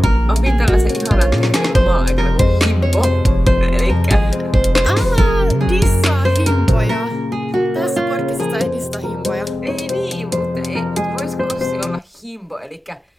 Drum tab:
HH |x-----x-----x---xxxx--x-----x---|x-----x-----x---x-----x-x---x---|x-----x-----x---x-----x-----o---|x-----x-----x---x-----x-x---x---|
CP |--------------------------------|----------------x---------------|------------------------x-------|----------------x---------------|
SD |------------------------o-o-o-o-|----------------o---------------|------------------------o-r-o---|----------------o---------------|
BD |o-----------o-------o-----------|o-----------o---------------o---|o-----------o-------o-----------|o-----------o---------------o---|

HH |--------------------------------|x-----x-----x---x-----x-x---x---|x-----x-----x---x-----x-----x---|
CP |--------------------------------|--------------------------------|--------------------------------|
SD |--------------------------------|--------------------------------|--------------------------------|
BD |--------------------------------|--------------------------------|--------------------------------|